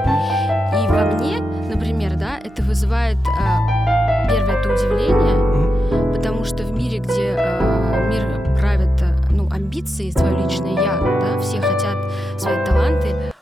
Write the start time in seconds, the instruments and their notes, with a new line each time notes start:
Already playing: grand piano E3 A3 G4 A4 B4 C5 E5 G5
0.04 upright bass G2, grand piano A5
0.30 grand piano G5
0.49 grand piano E5
0.72 grand piano D5
0.88 upright bass F2, grand piano D#3 G3 A3 F4
0.93 grand piano D#5
1.74 upright bass D#2
2.29 muted upright bass stroke
2.58 upright bass C2
3.25 grand piano B5
3.40 upright bass A1
3.46 grand piano A5
3.68 grand piano G5
3.87 grand piano F5
4.08 grand piano E5
4.24 upright bass G1
4.28 grand piano D5
4.49 grand piano C5
4.69 grand piano B4
4.90 grand piano G#4
5.07 upright bass F#1, grand piano D3 G3 B3 F#4
5.11 grand piano A4
5.91 upright bass E1, grand piano D3 G#3 B3 E4
6.76 upright bass B1
7.09 grand piano B4
7.37 grand piano E5
7.59 upright bass A1, grand piano C3 G3 A3 E4
7.93 grand piano C5
8.45 upright bass C2
9.30 upright bass D2
10.16 upright bass E2, grand piano C3 F#3 B3 E4
10.77 grand piano D5
11.00 upright bass G2, grand piano B2 D3 G3
11.05 grand piano F#4 B4
11.63 grand piano D5
12.42 grand piano G3 E4
12.46 grand piano C5
12.70 upright bass D2
12.75 grand piano B4